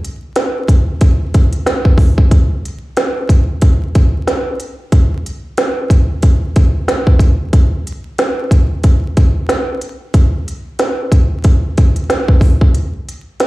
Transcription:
0.05 closed hi-hat medium
0.36 snare loud
0.36 closed hi-hat medium
0.68 kick medium
0.68 closed hi-hat medium
1.01 kick medium
1.01 closed hi-hat loud
1.34 kick medium
1.34 closed hi-hat medium
1.53 closed hi-hat medium
1.66 snare loud
1.66 closed hi-hat medium
1.85 kick medium
1.98 kick medium
1.98 open hi-hat medium
2.18 kick medium
2.31 kick loud
2.31 closed hi-hat medium
2.65 closed hi-hat medium
2.97 snare loud
2.97 closed hi-hat medium
3.29 kick medium
3.29 closed hi-hat medium
3.62 kick medium
3.62 closed hi-hat loud
3.95 kick loud
3.95 closed hi-hat medium
4.27 snare loud
4.27 closed hi-hat medium
4.60 closed hi-hat medium
4.92 kick loud
4.92 closed hi-hat loud
5.26 closed hi-hat medium
5.58 snare loud
5.58 closed hi-hat medium
5.90 kick medium
5.90 closed hi-hat medium
6.22 kick medium
6.22 closed hi-hat loud
6.56 kick loud
6.56 closed hi-hat medium
6.88 snare loud
6.88 closed hi-hat medium
7.07 kick medium
7.19 kick medium
7.19 closed hi-hat medium
7.53 kick loud
7.53 closed hi-hat medium
7.87 closed hi-hat medium
8.18 snare loud
8.18 closed hi-hat loud
8.51 kick medium
8.51 closed hi-hat medium
8.84 kick medium
8.84 closed hi-hat loud
9.17 kick loud
9.17 closed hi-hat medium
9.49 snare loud
9.49 closed hi-hat medium
9.81 closed hi-hat medium
10.14 kick loud
10.14 closed hi-hat loud
10.48 closed hi-hat medium
10.79 snare loud
10.79 closed hi-hat medium
11.12 kick medium
11.12 closed hi-hat medium
11.44 kick medium
11.44 closed hi-hat loud
11.77 kick loud
11.77 closed hi-hat medium
11.96 closed hi-hat medium
12.10 snare loud
12.10 closed hi-hat medium
12.28 kick medium
12.41 kick medium
12.41 open hi-hat medium
12.61 kick loud
12.75 closed hi-hat loud
13.09 closed hi-hat medium
13.40 snare loud
13.40 closed hi-hat medium

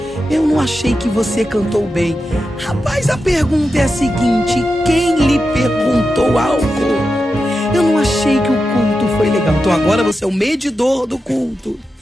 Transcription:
0.00 0.16 C#4 medium
0.00 0.16 G#4 medium
0.00 0.16 C#5 medium
0.15 0.24 F#1 soft
0.15 0.23 F#2 soft
0.15 0.24 C#3 soft
0.15 0.24 A#3 soft
0.15 0.89 A#3 medium
0.15 0.87 F#4 medium
0.15 0.87 A#4 medium
0.52 0.60 F#1 soft
0.52 0.60 F#2 soft
0.52 0.60 C#3 soft
0.52 0.61 F#3 soft
0.87 0.95 G#1 medium
0.87 0.96 G#2 medium
0.87 1.22 F3 soft
0.87 1.22 G#3 soft
0.87 1.60 C#4 medium
0.87 3.42 F4 soft
0.87 1.60 C#5 medium
0.87 taiko medium
0.87 reverse cymbal soft
1.03 1.10 F2 soft
1.11 1.17 F2 soft
1.18 1.25 F2 soft
1.24 1.32 G#1 soft
1.24 1.33 F2 soft
1.24 1.32 G#2 soft
1.24 1.33 D#3 soft
1.24 1.33 F#3 soft
1.34 1.40 F2 soft
1.42 1.48 F2 soft
1.49 1.56 F2 soft
1.58 1.68 G#1 soft
1.58 1.64 F2 soft
1.58 1.69 G#2 soft
1.58 1.70 F3 soft
1.58 1.70 G#3 soft
1.58 3.06 C4 soft
1.58 3.06 C5 soft
1.65 1.71 F2 soft
1.72 1.79 F2 soft
1.80 1.86 F2 soft
1.88 1.94 F2 soft
1.95 2.04 G#1 soft
1.95 2.01 F2 soft
1.95 2.05 G#2 soft
1.95 2.05 C3 soft
1.95 2.05 F3 soft
2.02 2.10 F2 soft
2.11 2.17 F2 soft
2.18 2.25 F2 soft
2.26 2.32 F2 soft
2.32 2.40 G#1 soft
2.32 2.40 F2 soft
2.32 2.42 G#2 soft
2.32 2.67 F3 soft
2.32 2.66 G#3 soft
2.32 taiko medium
2.41 2.47 F2 soft
2.48 2.55 F2 soft
2.56 2.62 F2 soft
2.64 2.70 F2 soft
2.68 2.76 G#1 soft
2.68 2.77 F2 soft
2.68 2.78 G#2 soft
2.68 2.77 D#3 soft
2.68 2.77 F#3 soft
2.68 taiko low-mid medium
2.78 2.85 F2 soft
2.86 2.93 F2 soft
2.94 3.00 F2 medium
3.02 3.13 G#1 soft
3.02 3.08 F2 medium
3.02 3.13 F3 soft
3.02 3.13 G#3 soft
3.02 taiko mid medium
3.06 3.16 F2 medium
3.06 3.14 G#2 soft
3.17 3.23 F2 medium
3.25 3.31 F2 medium
3.32 3.39 F2 medium
3.40 3.49 G#1 soft
3.40 3.45 F2 medium
3.40 3.50 G#2 soft
3.40 3.49 C3 soft
3.40 3.50 F3 soft
3.40 taiko low medium
3.47 3.53 F2 medium
3.55 3.60 F2 medium
3.62 3.68 F2 medium
3.69 3.76 F2 medium
3.76 3.85 A#1 medium
3.76 3.85 A#2 medium
3.76 4.81 A#2 medium
3.76 5.17 F4 medium
3.76 4.11 F4 medium
3.76 6.59 C#5 medium
3.76 5.22 F5 medium
3.76 5.21 F5 medium
3.76 5.17 F5 medium
3.76 taiko medium
3.76 impact medium
4.13 4.21 A#1 medium
4.13 4.21 A#2 medium
4.13 4.21 D#4 soft
4.48 4.57 A#1 medium
4.48 4.56 A#2 medium
4.48 4.58 F4 soft
4.85 4.93 A#1 soft
4.85 4.93 A#2 soft
4.85 4.94 C#4 medium
5.20 5.28 A#1 medium
5.20 5.28 A#2 medium
5.20 6.61 D#4 medium
5.20 5.54 F4 medium
5.20 5.88 A#4 medium
5.20 6.62 D#5 loud
5.20 6.60 D#5 medium
5.20 taiko medium
5.56 5.64 A#1 medium
5.56 5.64 A#2 medium
5.56 5.64 D#4 medium
5.92 6.00 A#1 medium
5.92 6.00 A#2 soft
5.92 6.27 F4 medium
5.92 6.00 F4 medium
6.27 6.35 A#1 medium
6.27 6.35 A#2 medium
6.27 6.35 C#4 medium
6.27 6.63 F#4 medium
6.62 6.70 G#1 medium
6.62 6.70 G#2 medium
6.62 7.33 C#4 loud
6.62 6.99 G#4 medium
6.62 6.96 C#5 medium
6.62 7.33 C#5 medium
6.62 9.44 D#5 medium
6.62 taiko medium
6.97 7.06 G#1 medium
6.97 7.06 G#2 medium
6.97 7.34 A#4 medium
6.97 7.05 C5 medium
7.33 7.42 G#1 medium
7.33 7.41 G#2 medium
7.33 9.44 G#3 loud
7.33 9.45 G#4 medium
7.33 9.51 G#4 medium
7.33 7.41 C#5 medium
7.33 7.68 C#5 medium
7.67 7.78 G#1 medium
7.67 7.77 G#2 medium
7.67 7.75 G#4 medium
7.67 8.05 C#5 medium
8.04 8.13 G#1 medium
8.04 8.12 G#2 medium
8.04 8.38 C#5 medium
8.04 8.41 D#5 medium
8.04 taiko medium
8.40 8.49 G#1 medium
8.40 8.48 G#2 medium
8.40 8.76 C#4 medium
8.40 8.48 C5 medium
8.75 8.84 G#1 medium
8.75 8.83 G#2 medium
8.75 8.85 C#5 medium
8.75 10.11 C#5 medium
9.12 9.20 G#1 medium
9.12 9.21 G#2 medium
9.12 9.20 G#4 medium
9.47 9.56 F#1 medium
9.47 9.56 F#2 medium
9.47 10.11 D#4 loud
9.47 9.82 A#4 medium
9.47 10.11 D#5 loud
9.47 10.11 F#5 medium
9.47 taiko loud
9.84 9.92 F#1 medium
9.84 9.92 F#2 medium
9.84 9.92 G#4 medium

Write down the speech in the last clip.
eu não achei que você cantou bem. Rapaz, a pergunta é a seguinte: quem lhe perguntou algo? Eu não achei que o culto foi legal. Então agora você é o medidor do culto,